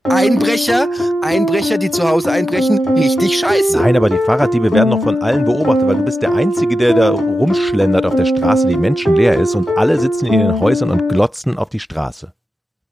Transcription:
\new Staff \with { instrumentName = "Felt piano" } { \time 9/8 \key d \minor \tempo 4. = 65 c'8 d'8 f'8 f'8 e'8 d'8 f'8 d'8 c'8 | c'8 f'8 g'8 f'8 a'8 f'8 a8 d'8 d'8 | c'8 d'8 f'8 f'8 e'8 d'8 f'8 d'8 c'8 | c'8 f'8 g'8 f'8 a'8 f'8 a8 d'8 d'8 | }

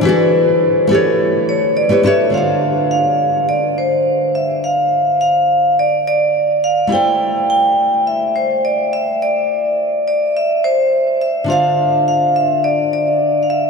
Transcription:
<<
  \new Staff \with { instrumentName = "Vibraphone" } { \time 4/4 \key e \minor \tempo 4 = 105 b'4. a'4 cis''8 d''8 e''8 | \key d \dorian f''4 f''4 d''8 c''4 e''8 | f''4 f''4 d''8 d''4 f''8 | g''4 g''4 e''8 c''8 d''8 e''8 |
d''4. d''8 e''8 c''4 e''8 | f''4 f''8 e''8 d''8 d''8.~ d''32 f''32 e''16. r32 | }
  \new Staff \with { instrumentName = "Nylon-string guitar" } { \time 4/4 \key e \minor <e e' fis' gis' d''>4. <a e' g' b' cis''>4.~ <a e' g' b' cis''>16 <a e' g' b' cis''>16 <a e' g' b' cis''>8 | \key d \dorian <d d' f' c'' f''>1~ | <d d' f' c'' f''>1 | <a e' g' a' c'' d''>1~ |
<a e' g' a' c'' d''>1 | <d d' f' c'' f''>1 | }
>>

